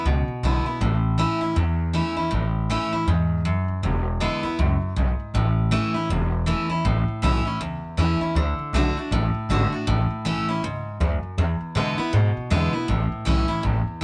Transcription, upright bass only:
0.05 0.25 C#2 medium
0.28 muted upright bass stroke medium
0.43 0.63 B1 medium
0.66 muted upright bass stroke medium
0.81 1.23 A1 loud
1.41 muted upright bass stroke medium
1.56 1.99 E2 medium
2.17 muted upright bass stroke medium
2.32 2.75 A1 medium
2.92 muted upright bass stroke medium
3.07 3.50 E2 medium
3.68 muted upright bass stroke medium
3.83 4.25 E1 medium
4.44 muted upright bass stroke medium
4.59 4.78 C#2 medium
4.82 muted upright bass stroke medium
4.97 5.16 B1 medium
5.19 muted upright bass stroke medium
5.34 5.77 A1 loud
5.94 muted upright bass stroke medium
6.09 6.52 E1 medium
6.70 muted upright bass stroke medium
6.85 7.07 A1 medium
7.08 muted upright bass stroke medium
7.23 7.45 B1 loud
7.60 7.82 C#2 medium
7.83 muted upright bass stroke soft
7.98 8.20 E2 medium
8.21 muted upright bass stroke medium
8.35 8.58 D2 loud
8.59 muted upright bass stroke medium
8.73 8.95 B1 loud
8.96 muted upright bass stroke medium
9.11 9.34 A1 medium
9.34 muted upright bass stroke medium
9.49 9.71 G#1 medium
9.72 muted upright bass stroke medium
9.87 10.10 A1 medium
10.10 muted upright bass stroke medium
10.25 10.46 B1 medium
10.48 muted upright bass stroke soft
10.62 10.84 C#2 medium
10.86 muted upright bass stroke soft
11.00 11.22 D2 loud
11.23 muted upright bass stroke medium
11.38 11.60 E2 medium
11.61 muted upright bass stroke medium
11.75 11.98 B2 medium
11.99 muted upright bass stroke medium
12.13 12.36 G#2 medium
12.37 muted upright bass stroke medium
12.51 12.73 E2 loud
12.74 muted upright bass stroke medium
12.88 13.11 A1 medium
13.12 muted upright bass stroke medium
13.26 13.48 B1 medium
13.50 muted upright bass stroke medium
13.64 13.86 A1 medium
13.87 muted upright bass stroke medium

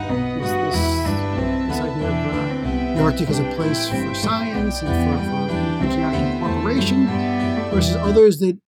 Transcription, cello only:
0.00 0.11 D#4 medium
0.10 0.41 B3 medium
0.42 0.75 F#4 medium
0.74 1.07 E4 medium
1.06 1.39 D4 medium
1.38 1.69 C4 medium
1.70 1.78 B3 medium
2.01 2.51 D4 medium
2.50 2.66 C4 medium
2.65 2.95 B3 medium
2.96 3.04 C4 medium
3.28 3.58 D4 medium
3.59 3.90 E4 medium
3.91 3.99 C4 medium
4.23 4.31 A3 medium
4.55 4.63 B3 medium
4.86 5.19 B3 medium
5.18 5.49 G3 medium
5.49 5.83 D4 medium
5.81 6.14 C4 medium
6.13 6.46 B3 medium
6.45 6.78 A3 medium
6.76 7.09 G3 medium
7.08 7.58 B3 medium
7.56 7.71 A3 medium
7.72 7.80 G3 medium

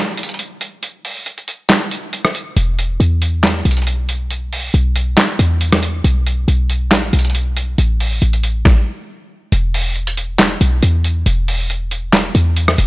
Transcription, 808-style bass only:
2.57 2.98 E1 loud
3.00 3.63 E2 loud
3.65 4.70 B1 loud
4.74 5.16 B1 loud
5.39 6.02 E2 loud
6.04 6.46 B1 loud
6.48 6.93 B1 loud
6.91 7.12 A1 loud
7.13 7.76 B1 loud
7.78 8.20 A1 loud
8.22 8.64 A1 loud
9.52 10.57 E1 loud
10.61 10.82 B1 loud
10.83 11.24 E2 loud
11.26 12.31 E1 loud
12.35 12.77 E2 loud
12.78 12.87 E1 loud

